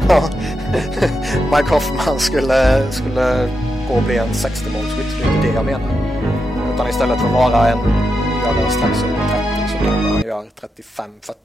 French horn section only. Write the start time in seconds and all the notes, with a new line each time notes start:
0.03 C#4 F#4
2.65 B3 D#4
4.59 D#4
5.24 C#4
6.22 B3
7.85 B3
9.16 G#3
9.82 D#4